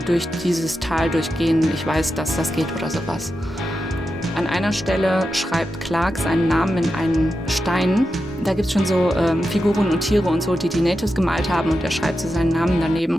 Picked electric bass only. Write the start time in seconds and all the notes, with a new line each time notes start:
Already playing: B1
0.17 D#2
0.98 F#1
1.31 G#1
1.63 F#1
1.95 E1
2.28 F#1
2.93 G#1
3.26 F#1
3.58 G#1
3.91 F#1
4.23 A#1
4.55 G#1
4.88 F#1
5.53 G#1
5.86 F#1
6.18 G#1
6.51 A#1
6.83 G#1
7.16 A#1
7.48 B1
8.13 C#2
8.46 B1
8.78 F#1
9.11 E1
9.44 G#1
9.76 B1
10.08 B1
10.73 C#2
11.06 B1
11.38 C#2
11.71 D#2
12.03 B1
12.36 B1
12.68 C#2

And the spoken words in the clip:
durch dieses Tal durchgehen, ich weiß, dass das geht oder sowas. An einer Stelle schreibt Clark seinen Namen in einen Stein. Da gibt's schon so ähm, Figuren und Tiere und so, die die Natives gemalt haben. Und er schreibt so seinen Namen daneben